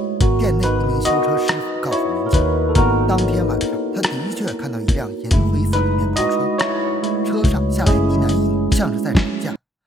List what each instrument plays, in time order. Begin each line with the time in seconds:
Already playing: tine electric piano G#3 A3 E4 F#4 C#5 D#5
0.21 fingered electric bass G#1, tine electric piano B3 F#4 A#4, kick, closed hi-hat
0.63 tine electric piano D#4 B4, closed hi-hat
1.05 tine electric piano F#4 D#5, muted fingered electric bass stroke, closed hi-hat
1.48 cross-stick, closed hi-hat
1.91 tine electric piano E4 C#5, closed hi-hat
2.26 tine electric piano A#4
2.33 fingered electric bass D#2, tine electric piano D#4 B4, kick, closed hi-hat
2.69 tine electric piano A4
2.75 fingered electric bass G#1, tine electric piano A#3 B3 D#4 F#4 A#4, kick, closed hi-hat
3.18 closed hi-hat
3.61 muted fingered electric bass stroke, closed hi-hat
4.03 cross-stick, closed hi-hat
4.48 closed hi-hat
4.88 kick, closed hi-hat
5.31 fingered electric bass F#1, tine electric piano G#3 A3 E4, kick, closed hi-hat
5.73 tine electric piano D#4 B4, closed hi-hat
6.16 tine electric piano F#4 D#5, muted fingered electric bass stroke, closed hi-hat
6.58 tine electric piano E4 C#5, cross-stick, closed hi-hat
7.03 tine electric piano G#3 A3 E4, closed hi-hat
7.44 fingered electric bass C#2, kick, closed hi-hat
7.86 fingered electric bass F#1, tine electric piano G#3 A3 C#4 E4 G#4, kick, closed hi-hat
8.29 closed hi-hat
8.72 muted fingered electric bass stroke, kick, closed hi-hat
9.15 kick, snare